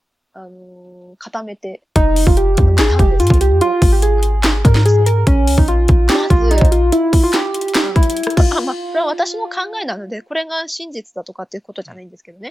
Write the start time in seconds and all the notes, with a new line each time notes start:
1.96 F1 D#4, kick, closed hi-hat
2.16 open hi-hat
2.27 F1 F4, kick
2.37 G4, closed hi-hat
2.57 F2, kick, closed hi-hat
2.78 G#1 G#4, snare, clap, closed hi-hat
2.89 F2
2.99 F1 G4, kick, closed hi-hat
3.20 G#2 F4, closed hi-hat
3.27 C2, kick, closed hi-hat
3.34 closed hi-hat
3.41 G4, closed hi-hat
3.51 F2
3.61 F4, closed hi-hat
3.82 G#1, kick, open hi-hat
3.92 G4
4.02 G#4, closed hi-hat
4.23 closed hi-hat
4.44 G1, snare, clap, closed hi-hat
4.54 G#1
4.65 G#2 A#4, kick, closed hi-hat
4.75 snare
4.85 G#4, closed hi-hat
5.06 A#4, closed hi-hat
5.27 A#1 C#4, kick, closed hi-hat
5.47 C#2, open hi-hat
5.58 A#1 D#4, kick
5.68 F4, closed hi-hat
5.88 A#1, kick, closed hi-hat
6.09 G4, snare, clap, closed hi-hat
6.30 A#1 F4, kick, closed hi-hat
6.51 D#4, closed hi-hat
6.58 A#1, kick, closed hi-hat
6.65 closed hi-hat
6.72 F4, closed hi-hat
6.92 E4, closed hi-hat
7.13 kick, open hi-hat
7.23 F4
7.33 G4, snare, clap, closed hi-hat
7.54 closed hi-hat
7.61 closed hi-hat
7.68 closed hi-hat
7.75 snare, clap, closed hi-hat
7.96 E4, kick, closed hi-hat
8.03 closed hi-hat
8.10 closed hi-hat
8.17 closed hi-hat
8.23 cross-stick, closed hi-hat
8.30 closed hi-hat
8.37 F4, kick, crash